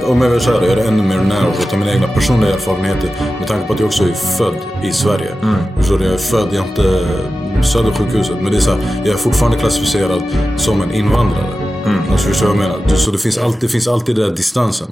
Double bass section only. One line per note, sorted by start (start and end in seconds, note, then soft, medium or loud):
0.15 0.23 D#2 soft
0.40 0.48 B1 medium
0.65 0.73 B1 soft
1.16 1.24 B1 soft
1.41 1.49 B1 medium
1.91 1.99 B1 soft
2.15 2.23 D2 medium
2.41 2.49 D2 soft
2.92 3.00 D2 soft
3.18 3.26 D2 medium
3.70 3.78 D2 soft
3.96 4.04 F#1 soft
4.23 4.31 F#1 soft
4.75 4.83 F#1 soft
5.00 5.08 F#1 soft
5.53 5.61 F#1 soft
5.78 5.86 D#2 medium
6.03 6.11 D#2 soft
6.30 6.38 D#2 soft
6.80 6.88 D#2 medium
7.05 7.13 D#2 soft
7.56 7.64 B1 medium
7.81 7.89 B1 soft
8.06 8.14 B1 soft
8.56 8.64 B1 soft
8.82 8.90 B1 soft
9.32 9.40 D2 medium
9.57 9.65 D2 soft
9.82 9.90 D2 soft
10.33 10.41 D2 medium
10.58 10.66 D2 soft
11.08 11.16 F#1 medium
11.33 11.41 F#1 soft
11.59 11.67 F#1 soft
12.09 12.17 F#1 medium
12.36 12.44 F#1 soft
12.86 12.94 D#2 medium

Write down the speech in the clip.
Om jag säga det, jag är ännu mer narrow. Jag tar mina egna personliga erfarenheter. Med tanke på att jag också är född i Sverige. Förstår du? Jag är född, jag är inte Södersjukhuset. Men det är så här, jag är fortfarande klassificerad som en invandrare. Alltså förstår du vad jag menar? Du, så det finns, alltid, det finns alltid den där distansen.